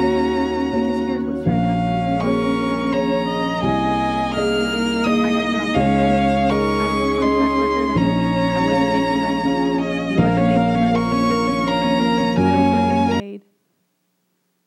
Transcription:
Already playing: D#2 A#3 C#4 F#4 A#5
0.00 A#3 F#4 C#5
0.72 A#3 F#4 C#5
1.46 A#1 C#4 G#4 F5
2.20 A#3 G#4 A#4 C#5 C#6
2.92 A#3 G#4 C#5 A#5
3.29 D#5
3.62 C2 A#3 D#4 G#5
4.34 A#3 G#4 D#5 F6
4.73 A#4
5.04 A#3 G#4 D#5 D#6
5.40 D#5
5.74 C#2 C#4 C#5 F5
6.49 C#4 G#4 A#4 D#5 C#6
6.88 G#4
7.22 C#4 G#4 D#5 C6
7.95 A#1 C#4 F4 G#4 C#5 A#5
8.70 C#4 G#4 F5
9.44 C#4 G#4 F5
9.81 D#5
10.17 A#1 A#3 C#4 F4 A#4 F5
10.36 A#3 C#4 C#5
10.55 A#3 A#4 C#5
10.74 A#3 C#4 C#5
10.93 A#3 A#4 C#6
11.12 A#3 C#4 C#5
11.30 A#3 A#4
11.47 A#3 C#4 C#5
11.64 A#3 A#4 C#5 A#5
11.81 A#3 C#4 C#5
11.99 A#3 A#4
12.17 A#3 C#4 C#5
12.37 F#2 A#3 F#4 A#4 G#5
12.54 A#3 C#4 C#5
12.73 A#3 A#4 C#5
12.90 A#3 C#4 C#5
13.08 A#3 A#4 A#5

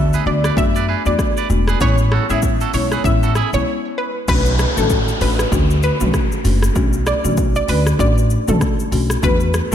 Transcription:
Already playing: D2 A3 B3 D4 F#4
0.13 G#4 B4, shaker
0.26 D2 A3 B3 D4 F#4 D5
0.44 B4 D5, cross-stick, shaker
0.57 F#2 A3 B3 D4 F#4 E5, kick, shaker
0.76 B4 D5, shaker
0.89 G#4 B4
1.05 E2 A3 B3 D4 F#4 D5, shaker
1.19 kick, cross-stick, shaker
1.37 B4 D5, shaker
1.50 E1 A3 B3 D4 F#4, shaker
1.68 G#4 B4, cross-stick, shaker
1.80 A1 G#3 B3 C#4 E4 G#4 B4 C#5, kick, shaker
1.98 shaker
2.12 F#4 A4, cross-stick
2.29 A1 G#3 B3 C#4 E4 G#4 E5, shaker
2.42 kick, shaker
2.61 F#4 A4, shaker
2.73 B1 G#3 B3 C#4 E4 C#5, open hi-hat, shaker
2.92 G#4 B4, cross-stick, shaker
3.04 A1 G#3 B3 C#4 E4 E5, kick, shaker
3.23 F#4 A4, shaker
3.35 E4 G#4, cross-stick, shaker
3.53 B1 G#3 B3 C#4 E4 C#5, shaker
3.98 B4
4.28 B1 A3 C#4 D4 F#4 B4, kick, crash, downlifter, shaker
4.46 shaker
4.59 cross-stick, shaker
4.77 A1 A3 C#4 D4 F#4 A4, mid tom, shaker
4.90 kick, shaker
5.08 shaker
5.21 A1 A3 C#4 D4 F#4 B4, open hi-hat, shaker
5.39 cross-stick, shaker
5.52 D2 A3 C#4 D4 F#4, kick, shaker
5.71 shaker
5.83 B4, shaker
6.00 B1 A3 C#4 D4 F#4, mid tom, shaker
6.14 kick, cross-stick, shaker
6.32 shaker
6.44 F#1 A3 C#4 D4 F#4, open hi-hat, shaker
6.62 cross-stick, shaker
6.75 B1 A3 C#4 D4 F#4, kick, shaker
6.93 shaker
7.06 D5, cross-stick, shaker
7.24 B1 A3 C#4 D4 F#4, mid tom, shaker
7.37 kick, shaker
7.56 D5, shaker
7.68 D2 A3 C#4 D4 F#4 B4, open hi-hat, shaker
7.87 cross-stick, shaker
7.99 A1 A3 C#4 D4 F#4 D5, kick, shaker
8.18 shaker
8.30 shaker
8.48 B1 A3 C#4 D4 F#4 A4, mid tom, shaker
8.61 kick, cross-stick, shaker
8.80 shaker
8.92 B1 A3 C#4 D4 F#4, open hi-hat, shaker
9.10 cross-stick, shaker
9.23 E2 A3 B3 D4 F#4 B4, kick, shaker
9.40 shaker
9.54 cross-stick, shaker

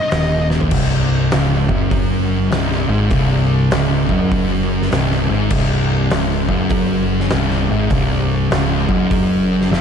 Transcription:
Already playing: D#5
0.11 D#1 D#2, snare, open hi-hat
0.50 snare
0.61 floor tom
0.71 C1 C2, kick, crash
1.31 C#1 C#2, snare, open hi-hat
1.69 F#1 F#2, kick
1.91 kick, open hi-hat
2.51 C1 C2, snare, open hi-hat
2.71 snare
2.88 G#1 G#2
3.10 C1 C2, kick, open hi-hat
3.71 C#1 C#2, snare, open hi-hat
4.09 F#1 F#2, kick
4.32 kick, open hi-hat
4.82 snare
4.91 C1 C2, snare, open hi-hat
5.11 snare
5.29 G#1 G#2
5.50 C1 C2, kick, crash
6.11 C#1 C#2, snare, open hi-hat
6.49 F#1 F#2, kick
6.70 kick, open hi-hat
7.20 snare
7.30 C1 C2, snare, open hi-hat
7.50 snare
7.69 G#1 G#2
7.90 C1 C2, kick, open hi-hat
8.51 C#1 C#2, snare, open hi-hat
8.89 F#1 F#2, kick
9.11 kick, open hi-hat
9.61 snare
9.71 F1 F2, snare

